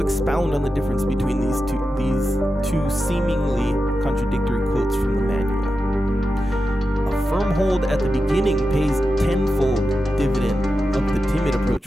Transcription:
<<
  \new Staff \with { instrumentName = "Soft synth lead" } { \time 4/4 \key c \dorian \tempo 4 = 102 g'2 r2 | d''4 c''4 bes'2 | g'2 r2 | d''4 c''8 g'2~ g'8~ |
g'2. r4 | }
  \new Staff \with { instrumentName = "Felt piano" } { \time 4/4 \key c \dorian g16 c'16 d'16 ees'16 g'16 g16 g16 c'16 d'16 ees'16 g'16 c''16 c'16 g16 d'16 g'16 | g16 bes16 d'16 g'16 bes'16 g16 g16 bes16 d'16 g'16 bes'16 g16 g16 bes16 d'16 g'16 | bes'16 g16 g16 bes16 d'16 g'16 bes'16 g16 g16 bes16 d'16 g'16 bes'16 g16 g16 bes16 | d'16 ees'16 g'16 g16 g16 c'16 d'16 ees'16 g'16 g16 g16 c'16 d'16 ees'16 g'16 g16 |
g16 c'16 d'16 ees'16 g'16 g16 g16 c'16 d'16 ees'16 g16 g'16 c''16 d'16 g16 c'16 | }
  \new Staff \with { instrumentName = "Detuned saw bass" } { \clef bass \time 4/4 \key c \dorian g,,1 | g,,1~ | g,,1 | g,,1~ |
g,,1 | }
  \new DrumStaff \with { instrumentName = "Drums" } \drummode { \time 4/4 hh16 hh16 hh16 hh16 hh16 hh16 hh16 hh16 hh16 hh16 hh16 hh16 hh16 hh16 hh16 hh16 | hh16 hh16 hh16 hh16 hh16 hh16 hh16 hh16 hh16 hh16 hh16 hh16 hh16 hh16 hh16 hh16 | hh16 hh16 hh16 hh16 hh16 hh16 hh16 hh16 hh16 hh16 hh16 hh16 hh16 hh16 hh16 hh16 | hh16 hh16 hh16 hh16 hh16 hh16 hh16 hh16 hh16 hh16 hh16 hh16 hh16 hh16 hh16 hh16 |
hh16 hh16 hh16 hh16 hh16 hh16 hh16 hh16 hh16 hh16 hh16 hh16 hh16 hh16 hh16 hh16 | }
>>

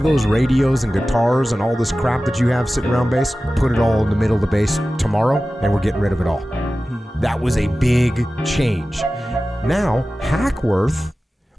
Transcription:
<<
  \new Staff \with { instrumentName = "Upright piano" } { \time 12/8 \key ees \major \tempo 4. = 65 r4. <e' f'>8 bes'8 f'8 aes'8 des''8 aes'8 bes'8 f''8 bes'8 | <a' bes'>2 r8 <des'' e'' f''>8 <des'' f''>8 <g' ees''>8 <g' ees''>8 <d'' ees''>8 r4 | r2 r8 <des'' e'' f''>8 <des'' f''>8 <g' ees''>8 <g' ees''>8 <d'' ees''>8 r4 | }
  \new Staff \with { instrumentName = "Upright piano" } { \clef bass \time 12/8 \key ees \major <d aes c''>1. | <f g des'>8 r2 <f g des'>8 r2. | <f g des'>4. r1 r8 | }
  \new Staff \with { instrumentName = "Tonewheel organ" } { \time 12/8 \key ees \major <des' ges' ees'' a''>8 <d' f' aes' bes'>1~ <d' f' aes' bes'>4. | <bes des' f' g'>1. | <bes des' f' g'>1. | }
  \new Staff \with { instrumentName = "Clean electric guitar" } { \time 12/8 \key ees \major r4. <bes, aes c' d'>8 r2 r8 <bes, aes c' d'>8 r4 | <ees des' f' g'>8 r4 <ees des' f' g'>8 r2 r8 <ees des' f' g'>8 r4 | r4. <ees des' f' g'>8 r2 r8 <ees des' f' g'>8 r4 | }
  \new Staff \with { instrumentName = "Fingered electric bass" } { \clef bass \time 12/8 \key ees \major bes,,4. bes,4. f,4. f,8 r8 d,8 | ees,4. ees4. bes,,4. bes,,8 r8 ees,8 | ees,4. ees4. bes,,4. bes,,8 r8 ees,8 | }
>>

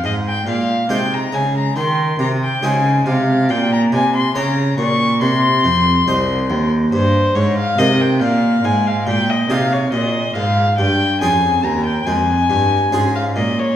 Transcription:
<<
  \new Staff \with { instrumentName = "Violin" } { \time 4/4 \key aes \major \tempo 4 = 70 ees''16 g''16 f''8 g''16 bes''16 aes''16 bes''16 c'''8 bes''16 g''16 aes''8 f''8 | g''16 bes''16 aes''16 c'''16 bes''8 des'''8 c'''4.~ c'''16 r16 | \key des \lydian c''8 des''16 f''16 ees''16 g''16 f''8 aes''16 f''16 g''16 ees''16 f''16 des''16 ees''8 | f''8 g''8 aes''8 bes''16 g''16 aes''4~ aes''16 f''16 ees''16 des''16 | }
  \new Staff \with { instrumentName = "Harpsichord" } { \time 4/4 \key aes \major r4 <aes ees' c''>4 r4 <aes ees' c''>4 | r4 <des' des''>4 r4 <ees' c''>4 | \key des \lydian r4 <ees' bes'>4 r4 <ees' aes'>4 | r4 <des' f' aes'>4 aes4 <des' f' aes'>4 | }
  \new Staff \with { instrumentName = "Harpsichord" } { \clef bass \time 4/4 \key aes \major aes,8 bes,8 c8 des8 ees8 c8 des8 c8 | bes,8 c8 des8 bes,8 c8 f,8 c,8 ees,8 | \key des \lydian g,8 aes,8 c8 bes,8 aes,8 bes,8 c8 bes,8 | aes,8 g,8 f,8 ees,8 f,8 g,8 aes,8 bes,8 | }
  \new Staff \with { instrumentName = "Cello" } { \clef bass \time 4/4 \key aes \major aes,8 bes,8 c8 des8 ees8 c8 des8 c8 | bes,8 c8 des8 bes,8 c8 f,8 c,8 ees,8 | \key des \lydian g,8 aes,8 c8 bes,8 aes,8 bes,8 c8 bes,8 | aes,8 g,8 f,8 ees,8 f,8 g,8 aes,8 bes,8 | }
>>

